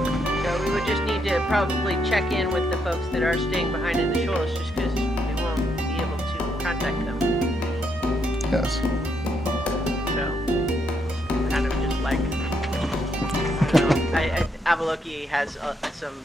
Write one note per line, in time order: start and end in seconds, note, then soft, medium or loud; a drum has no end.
0.00 0.81 G1 loud
0.00 0.25 C3 medium
0.00 0.26 D#3 medium
0.00 0.26 G3 medium
0.00 0.26 D4 medium
0.00 0.27 G4 medium
0.05 0.25 D4 medium
0.05 high bongo soft
0.05 high conga medium
0.24 0.66 D3 medium
0.24 0.67 G3 medium
0.24 0.66 D4 medium
0.24 0.46 D5 medium
0.24 high bongo medium
0.28 0.67 A#3 medium
0.28 0.67 D4 medium
0.28 0.67 G4 medium
0.45 0.56 C5 medium
0.45 high conga soft
0.55 0.61 D5 medium
0.59 0.89 C5 medium
0.66 0.87 D3 medium
0.66 0.88 G3 medium
0.66 0.88 A#3 medium
0.66 0.88 D4 medium
0.66 0.87 G4 medium
0.66 high bongo medium
0.66 high conga medium
0.71 0.87 G4 medium
0.87 1.45 D2 loud
0.87 1.08 A#3 soft
0.87 1.27 D4 medium
0.87 1.08 D4 soft
0.87 1.07 G4 soft
0.87 1.07 A#4 medium
0.87 high bongo soft
0.87 high conga medium
1.07 1.16 A4 medium
1.07 muted nylon-string guitar stroke medium
1.07 high bongo medium
1.07 high conga soft
1.28 1.49 A#3 soft
1.28 1.49 D4 soft
1.28 1.66 G4 medium
1.28 1.48 G4 medium
1.28 1.68 G4 medium
1.28 high bongo soft
1.28 high conga soft
1.48 2.45 D2 medium
1.48 1.89 D3 medium
1.48 1.89 G3 medium
1.48 1.90 A#3 medium
1.48 1.90 D4 medium
1.48 1.90 G4 medium
1.48 high bongo soft
1.48 low bongo medium
1.48 high conga medium
1.68 2.09 D4 medium
1.68 3.28 F#4 medium
1.68 high bongo soft
1.68 high conga medium
1.90 2.30 D3 medium
1.90 2.31 A3 medium
1.90 2.31 D4 medium
1.90 2.31 F#4 medium
1.90 high bongo medium
1.90 high conga soft
2.10 2.50 A4 medium
2.10 high conga soft
2.31 2.51 D3 medium
2.31 2.51 A3 medium
2.31 2.51 D4 medium
2.31 2.51 F#4 medium
2.31 high bongo medium
2.31 high conga medium
2.51 3.08 D2 loud
2.51 2.72 A3 soft
2.51 2.72 D4 soft
2.51 2.71 F#4 medium
2.51 2.91 D5 medium
2.51 high bongo soft
2.51 high conga soft
2.72 muted nylon-string guitar stroke medium
2.72 high bongo medium
2.72 high conga soft
2.92 3.12 A3 soft
2.92 3.13 D4 soft
2.92 3.12 F#4 soft
2.92 3.32 A4 medium
2.92 high bongo soft
2.92 high conga soft
3.12 4.08 G1 medium
3.12 3.52 D3 medium
3.12 3.53 A3 medium
3.12 3.53 D4 medium
3.12 3.53 F#4 medium
3.12 high bongo soft
3.12 low bongo medium
3.12 high conga medium
3.32 3.52 D4 medium
3.32 high bongo soft
3.32 high conga medium
3.53 3.73 D3 medium
3.53 3.73 F3 medium
3.53 3.73 A#3 medium
3.53 3.93 D4 medium
3.53 3.73 D4 medium
3.53 3.72 G4 medium
3.53 high bongo medium
3.53 high conga soft
3.73 3.94 A#3 soft
3.73 3.94 D4 soft
3.73 3.93 G4 soft
3.73 high conga soft
3.94 4.14 D3 medium
3.94 4.14 F3 medium
3.94 4.14 A#3 medium
3.94 4.15 D4 medium
3.94 4.14 F4 medium
3.94 4.13 G4 medium
3.94 high bongo medium
3.94 high conga loud
4.14 4.72 D#2 medium
4.14 4.35 A#3 soft
4.14 4.35 D4 medium
4.14 4.34 G4 medium
4.14 4.54 A#4 medium
4.14 high conga loud
4.35 muted nylon-string guitar stroke medium
4.35 high bongo medium
4.35 high conga soft
4.55 4.95 D#5 medium
4.55 high conga soft
4.76 5.72 A1 loud
4.76 4.96 D#3 medium
4.76 4.96 G3 medium
4.76 4.96 D4 medium
4.76 4.94 G4 medium
4.76 high bongo medium
4.76 low bongo medium
4.76 high conga medium
4.95 5.15 G3 soft
4.95 5.16 D4 soft
4.95 5.15 G4 medium
4.95 5.36 G4 medium
4.95 high conga medium
5.15 5.36 D#3 medium
5.15 5.36 G3 medium
5.15 5.35 C4 medium
5.15 high bongo medium
5.36 5.57 G3 soft
5.36 5.56 C4 soft
5.36 5.77 D#4 medium
5.36 high bongo soft
5.36 high conga soft
5.57 5.77 D#3 medium
5.57 5.78 G3 medium
5.57 5.78 C4 medium
5.57 high bongo medium
5.57 high conga loud
5.78 6.35 D2 loud
5.78 5.98 C4 medium
5.78 6.18 G4 medium
5.78 high bongo soft
5.98 muted nylon-string guitar stroke medium
5.98 high bongo medium
5.98 high conga soft
5.98 low conga medium
6.19 6.58 D5 medium
6.19 high conga soft
6.19 low conga medium
6.39 7.35 G1 medium
6.39 6.58 D3 medium
6.39 6.59 G3 medium
6.39 6.58 C4 medium
6.39 high bongo medium
6.39 low bongo medium
6.39 high conga soft
6.59 6.79 G3 soft
6.59 6.79 C4 medium
6.59 6.80 G4 medium
6.59 high bongo soft
6.79 6.99 D3 medium
6.79 6.99 F3 medium
6.79 7.00 A#3 medium
6.79 7.20 D4 medium
6.79 7.00 D4 medium
6.79 6.99 G4 medium
6.79 high bongo medium
6.79 high conga soft
7.00 7.20 A#3 soft
7.00 7.21 D4 soft
7.00 7.20 G4 medium
7.00 high conga soft
7.20 7.40 D3 medium
7.20 7.40 F3 medium
7.20 7.40 A#3 medium
7.20 7.41 D4 medium
7.20 7.41 F4 medium
7.20 7.40 G4 medium
7.20 high bongo medium
7.20 high conga loud
7.41 7.99 D#2 loud
7.41 7.62 A#3 soft
7.41 7.62 D4 soft
7.41 7.61 G4 medium
7.41 7.81 A#4 medium
7.41 high conga loud
7.61 muted nylon-string guitar stroke medium
7.61 high bongo medium
7.61 high conga soft
7.82 8.22 D#5 medium
7.82 high conga soft
8.02 8.99 A1 medium
8.02 8.22 D#3 medium
8.02 8.23 G3 medium
8.02 8.23 D4 medium
8.02 8.22 G4 medium
8.02 high bongo medium
8.02 low bongo medium
8.02 high conga medium
8.22 8.44 G3 soft
8.22 8.44 D4 soft
8.22 8.43 G4 soft
8.22 8.63 G4 medium
8.22 high conga medium
8.43 8.63 D#3 medium
8.43 8.64 G3 medium
8.43 8.63 C4 medium
8.43 high bongo medium
8.43 high conga soft
8.63 8.85 G3 soft
8.63 8.84 C4 soft
8.63 9.04 D#4 medium
8.63 high bongo soft
8.63 high conga soft
8.83 9.04 D#3 medium
8.83 9.05 G3 medium
8.83 9.05 C4 medium
8.83 high bongo medium
8.83 high conga loud
9.05 9.62 D2 loud
9.05 9.25 G3 soft
9.05 9.25 C4 soft
9.05 9.44 G4 medium
9.05 high bongo soft
9.25 muted nylon-string guitar stroke medium
9.25 high bongo medium
9.25 high conga soft
9.25 low conga medium
9.45 9.85 D5 medium
9.45 high bongo medium
9.45 high conga soft
9.45 low conga medium
9.66 10.62 G1 loud
9.66 9.86 D3 medium
9.66 9.87 G3 medium
9.66 9.87 C4 medium
9.66 low bongo loud
9.66 high conga soft
9.86 10.07 C4 medium
9.86 10.06 G4 medium
9.86 low bongo medium
9.86 high conga medium
9.91 10.08 G3 soft
10.07 10.27 D3 medium
10.07 10.27 F3 medium
10.07 10.28 A#3 medium
10.07 10.47 D4 medium
10.07 10.28 D4 medium
10.07 10.27 G4 medium
10.07 high bongo medium
10.07 high conga soft
10.28 10.49 A#3 soft
10.28 10.48 D4 soft
10.28 10.47 G4 soft
10.28 high conga soft
10.48 10.68 D3 medium
10.48 10.68 F3 medium
10.48 10.68 A#3 medium
10.48 10.68 D4 medium
10.48 10.68 F4 medium
10.48 10.67 G4 medium
10.48 high bongo medium
10.48 high conga loud
10.68 11.25 D#2 loud
10.68 10.89 A#3 soft
10.68 10.88 D4 soft
10.68 10.88 G4 medium
10.68 11.08 A#4 medium
10.68 high conga loud
10.89 muted nylon-string guitar stroke medium
10.89 high bongo medium
10.89 high conga soft
11.10 11.49 D#5 medium
11.10 high conga soft
11.29 12.26 A1 loud
11.29 11.49 D#3 medium
11.29 11.50 G3 medium
11.29 11.50 D4 medium
11.29 11.49 G4 medium
11.29 high bongo medium
11.29 low bongo medium
11.29 high conga medium
11.50 11.71 G3 soft
11.50 11.71 D4 soft
11.50 11.90 G4 medium
11.50 11.70 G4 medium
11.50 high conga medium
11.71 11.90 D#3 medium
11.71 11.91 G3 medium
11.71 11.90 C4 medium
11.71 high bongo medium
11.91 12.11 C4 medium
11.91 12.30 D#4 medium
11.91 high bongo soft
11.91 high conga soft
12.11 12.31 D#3 medium
12.11 12.32 G3 medium
12.11 12.31 C4 medium
12.11 high bongo medium
12.11 high conga loud
12.32 12.89 D2 medium
12.32 12.52 G3 soft
12.32 12.51 C4 medium
12.32 12.71 G4 medium
12.32 high bongo soft
12.52 muted nylon-string guitar stroke medium
12.52 high bongo medium
12.52 high conga soft
12.52 low conga medium
12.72 13.12 D5 medium
12.72 high conga soft
12.72 low conga medium
12.93 13.89 G1 loud
12.93 13.13 D3 medium
12.93 13.13 G3 medium
12.93 13.12 C4 medium
12.93 high bongo medium
12.93 low bongo medium
12.93 high conga soft
13.13 13.34 G3 soft
13.13 13.33 C4 medium
13.13 13.33 G4 medium
13.13 high bongo soft
13.33 13.53 D3 medium
13.33 13.54 F3 medium
13.33 13.54 A#3 medium
13.33 13.74 D4 medium
13.33 13.54 D4 medium
13.33 13.53 G4 medium
13.33 high bongo medium
13.33 high conga soft
13.54 13.75 A#3 soft
13.54 13.75 D4 soft
13.54 13.74 G4 medium
13.54 high conga soft
13.75 13.95 D3 medium
13.75 13.95 F3 medium
13.75 13.95 A#3 medium
13.75 13.95 D4 medium
13.75 13.95 F4 medium
13.75 13.94 G4 medium
13.75 high bongo medium
13.75 high conga loud
13.95 14.46 D#2 loud
13.95 14.16 A#3 soft
13.95 14.15 D4 soft
13.95 14.15 G4 medium
13.95 14.35 A#4 medium
13.95 high conga loud
14.16 muted nylon-string guitar stroke medium
14.16 high bongo medium
14.16 high conga soft
14.36 14.46 D#5 medium
14.36 high conga soft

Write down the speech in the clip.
So we would just need to probably check in with the folks that are staying behind in the shoals, just because we won't be able to contact them. Yes. So, kind of just like I don't know. I, I Avaloki has uh, some,